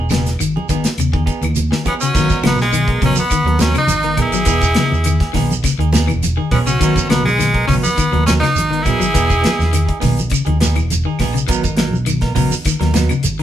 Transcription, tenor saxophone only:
1.88 1.94 B3 medium
2.01 2.41 C#4 medium
2.46 2.59 B3 medium
2.62 3.01 G#3 medium
3.05 3.18 C#4 medium
3.19 3.62 B3 medium
3.61 3.76 C#4 medium
3.78 4.17 D#4 loud
4.22 5.33 E4 loud
6.51 6.58 B3 medium
6.67 7.07 C#4 medium
7.10 7.24 B3 medium
7.25 7.65 G#3 medium
7.67 7.74 C#4 medium
7.83 8.24 B3 medium
8.26 8.33 C#4 medium
8.40 8.84 D#4 loud
8.83 10.01 E4 loud

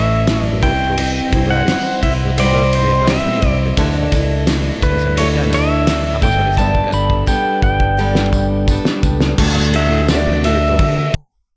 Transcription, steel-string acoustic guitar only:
0.00 0.28 A2 medium
0.00 0.63 E3 medium
0.00 0.26 A3 medium
0.00 0.26 C#4 medium
0.00 0.28 E4 medium
0.00 0.28 A4 medium
0.27 0.63 A3 medium
0.27 0.63 C#4 medium
0.27 0.62 E4 medium
0.27 0.62 A4 medium
0.63 1.33 C3 soft
0.63 1.33 G3 medium
0.63 1.33 C4 medium
0.63 1.33 E4 medium
0.63 1.31 C5 medium
1.33 1.67 C4 soft
1.33 1.67 E4 soft
1.33 1.68 C5 medium
1.67 2.02 G3 medium
1.67 2.03 C4 medium
1.67 2.03 E4 medium
1.67 2.01 C5 medium
2.02 2.37 C4 soft
2.02 2.38 E4 soft
2.02 2.38 C5 medium
2.37 3.08 C3 medium
2.37 3.05 G3 medium
2.37 3.06 C4 medium
2.37 3.07 E4 medium
2.37 3.08 C5 medium
3.07 3.77 G3 medium
3.07 3.77 C4 medium
3.07 3.77 E4 medium
3.07 3.78 C5 medium
3.78 4.13 D3 loud
3.78 4.13 A3 medium
3.78 4.13 D4 loud
3.78 4.13 E4 medium
3.78 4.11 A4 loud
4.12 4.47 D4 soft
4.12 4.48 E4 medium
4.12 4.48 A4 medium
4.47 5.18 A3 medium
4.47 5.18 D4 medium
4.47 5.18 E4 medium
4.47 5.19 A4 medium
5.18 5.88 D3 medium
5.18 5.87 A3 medium
5.18 5.88 D4 medium
5.18 5.88 E4 medium
5.18 5.89 A4 medium
5.88 6.23 A3 medium
5.88 6.23 D4 medium
5.88 6.24 E4 medium
5.88 6.22 A4 medium
6.23 6.57 G3 soft
6.23 6.58 B3 soft
6.23 6.58 D4 soft
6.23 6.58 A4 soft
6.58 6.93 G2 medium
6.58 6.93 D3 medium
6.58 6.93 G3 medium
6.58 6.93 B3 medium
6.58 6.93 D4 medium
6.58 6.92 A4 medium
6.93 7.25 G3 soft
6.93 7.27 B3 soft
6.93 7.27 D4 medium
6.93 7.27 A4 soft
7.26 7.97 G3 medium
7.26 7.98 B3 medium
7.26 7.98 D4 medium
7.26 7.98 A4 medium
7.97 8.68 G2 medium
7.97 8.68 D3 medium
7.97 8.67 G3 medium
7.97 8.68 B3 medium
7.97 8.69 D4 medium
7.97 8.69 A4 medium
8.69 9.38 G3 medium
8.69 9.39 B3 medium
8.69 9.38 D4 medium
8.69 9.39 A4 medium
9.38 9.74 D3 medium
9.38 9.74 A3 loud
9.38 9.74 D4 medium
9.38 9.73 F#4 loud
9.38 9.72 A4 medium
9.73 10.08 D4 soft
9.73 10.09 F#4 soft
9.73 10.09 A4 medium
10.08 10.44 A3 medium
10.08 10.44 D4 medium
10.08 10.44 F#4 medium
10.08 10.42 A4 medium
10.43 11.15 D4 soft
10.43 11.15 F#4 medium
10.43 11.15 A4 soft

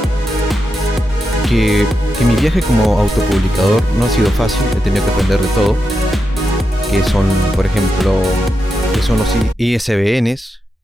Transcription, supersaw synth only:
0.04 0.24 D#4 medium
0.04 0.24 G#4 medium
0.04 0.24 B4 loud
0.27 0.71 D#4 medium
0.27 0.71 G#4 medium
0.27 0.71 A#4 loud
0.74 1.06 D#4 medium
0.74 1.06 G#4 medium
0.74 1.06 B4 medium
1.09 1.30 D#4 medium
1.09 1.30 G#4 medium
1.09 1.30 A#4 loud
1.33 1.53 D#4 loud
1.33 1.53 G#4 medium
1.33 1.53 B4 loud
1.56 1.88 D#4 medium
1.56 1.88 G#4 medium
1.56 1.88 B4 medium
1.91 2.12 D#4 medium
1.91 2.12 G#4 medium
1.91 2.12 B4 medium
2.14 2.38 D#4 medium
2.14 2.38 G#4 medium
2.14 2.38 C#5 medium
2.61 2.94 D#4 medium
2.61 2.94 G#4 medium
2.61 2.94 A#4 medium
2.96 3.11 D#4 loud
2.96 3.11 G#4 medium
2.96 3.11 D#5 loud
3.20 3.40 D#4 medium
3.20 3.40 G#4 medium
3.20 3.40 D#5 loud
3.43 3.76 D#4 loud
3.43 3.76 G#4 medium
3.43 3.76 D#5 loud
3.79 3.99 D#4 loud
3.79 3.99 F#4 medium
3.79 3.99 B4 loud
4.02 4.46 D#4 medium
4.02 4.46 F#4 medium
4.02 4.46 G#4 loud
4.49 4.81 D#4 medium
4.49 4.81 F#4 medium
4.49 4.81 B4 medium
4.84 5.05 D#4 medium
4.84 5.05 F#4 medium
4.84 5.05 G#4 loud
5.08 5.28 D#4 loud
5.08 5.28 F#4 medium
5.08 5.28 B4 loud
5.31 5.63 D#4 medium
5.31 5.63 F#4 medium
5.31 5.63 B4 medium
5.66 5.87 D#4 medium
5.66 5.87 F#4 medium
5.66 5.87 B4 medium
5.90 6.13 D#4 medium
5.90 6.13 F#4 medium
5.90 6.13 C#5 medium
6.37 6.69 D#4 medium
6.37 6.69 F#4 medium
6.37 6.69 G#4 medium
6.72 6.86 D#4 medium
6.72 6.86 F#4 medium
6.72 6.86 D#5 loud
6.95 7.15 D#4 medium
6.95 7.15 F#4 medium
6.95 7.15 D#5 medium
7.19 7.51 D#4 loud
7.19 7.51 F#4 medium
7.19 7.51 D#5 loud
7.54 7.74 C#4 medium
7.54 7.74 F#4 medium
7.54 7.74 A#4 loud
7.77 8.21 C#4 medium
7.77 8.21 F#4 medium
7.77 8.21 G#4 loud
8.24 8.56 C#4 medium
8.24 8.56 F#4 medium
8.24 8.56 A#4 medium
8.59 8.80 C#4 medium
8.59 8.80 F#4 medium
8.59 8.80 G#4 loud
8.83 9.03 C#4 loud
8.83 9.03 F#4 medium
8.83 9.03 A#4 loud
9.06 9.38 C#4 medium
9.06 9.38 F#4 medium
9.06 9.38 A#4 medium
9.41 9.53 C#4 medium
9.41 9.53 F#4 medium
9.41 9.53 A#4 medium

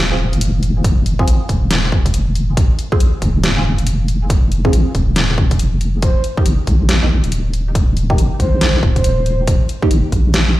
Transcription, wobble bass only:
0.00 0.31 D#1 medium
0.33 1.29 F1 medium
1.28 1.40 A#1 loud
1.49 1.91 D#1 loud
1.92 2.56 F1 medium
2.57 2.69 F1 loud
3.00 3.13 A#1 loud
3.22 3.77 D#1 loud
3.79 4.74 F1 loud
4.73 4.85 A#1 loud
4.95 5.39 D#1 medium
5.38 6.02 F1 medium
6.03 6.15 D#1 loud
6.45 6.58 G1 loud
6.67 7.22 A#1 medium
7.24 8.20 D#1 loud
8.18 8.31 G1 loud
8.40 8.82 A#1 loud
8.83 9.47 D#1 medium
9.48 9.60 D#1 loud
9.91 10.03 G1 medium
10.12 10.59 A#1 loud

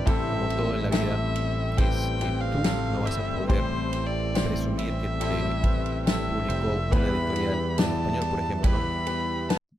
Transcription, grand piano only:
0.06 1.31 A2 medium
0.06 0.88 C4 loud
0.06 0.88 E4 medium
0.06 0.88 G4 loud
0.06 0.88 A4 loud
0.92 1.74 C4 medium
0.92 1.74 E4 medium
0.92 1.74 G4 medium
0.92 1.74 A4 medium
1.77 2.19 C4 medium
1.77 2.19 E4 medium
1.77 2.19 G4 medium
1.77 2.19 B4 medium
2.21 2.62 C4 medium
2.21 2.62 E4 medium
2.21 2.62 G4 medium
2.21 2.62 B4 medium
2.64 3.46 E3 medium
2.64 3.45 C4 medium
2.64 3.46 G4 medium
2.64 3.46 A4 medium
3.49 4.74 A2 medium
3.49 4.31 C4 loud
3.49 4.31 E4 medium
3.49 4.31 G4 medium
3.49 4.31 C5 loud
4.35 5.17 C4 medium
4.35 5.17 E4 medium
4.35 5.17 G4 medium
4.35 5.17 C5 medium
5.20 5.61 C4 medium
5.20 5.62 E4 medium
5.20 5.62 G4 medium
5.20 5.62 A4 medium
5.63 6.04 C4 medium
5.63 6.05 E4 medium
5.63 6.05 G4 medium
5.63 6.05 B4 medium
6.06 6.88 C4 medium
6.06 6.88 E4 medium
6.06 6.88 G4 medium
6.06 6.88 A4 medium
6.92 8.17 E3 medium
6.92 7.74 B3 loud
6.92 7.74 E4 medium
6.92 7.74 G4 medium
6.92 7.74 B4 loud
7.78 8.60 B3 medium
7.78 8.60 E4 medium
7.78 8.60 G4 medium
7.78 8.60 D5 medium
8.63 9.04 B3 medium
8.63 9.05 E4 medium
8.63 9.05 G4 medium
8.63 9.05 B4 medium
9.07 9.48 B3 medium
9.07 9.48 E4 medium
9.07 9.48 G4 medium
9.07 9.48 B4 medium
9.50 9.58 B3 medium
9.50 9.58 E4 medium
9.50 9.58 G4 medium
9.50 9.58 B4 medium

